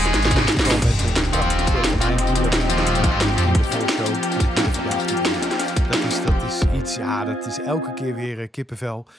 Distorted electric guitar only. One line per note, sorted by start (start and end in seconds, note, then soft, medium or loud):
0.00 0.37 G#3 medium
0.00 0.37 D#4 medium
0.00 0.37 G#4 medium
0.39 0.48 G#3 medium
0.39 0.48 D#4 medium
0.39 0.48 G#4 loud
0.65 0.70 G#3 medium
0.65 0.70 D#4 medium
0.65 0.70 G#4 loud
1.33 1.74 F3 medium
1.33 1.74 C4 medium
1.33 1.74 F4 medium
1.76 1.84 F3 medium
1.76 1.84 C4 medium
1.76 1.84 F4 loud
2.01 2.07 F3 medium
2.01 2.07 C4 medium
2.01 2.07 F4 loud
2.69 3.10 F3 medium
2.69 3.10 C4 medium
2.69 3.10 F4 medium
3.12 3.21 F3 medium
3.12 3.21 C4 medium
3.12 3.21 F4 loud
3.38 3.43 F3 medium
3.38 3.43 C4 medium
3.38 3.43 F4 medium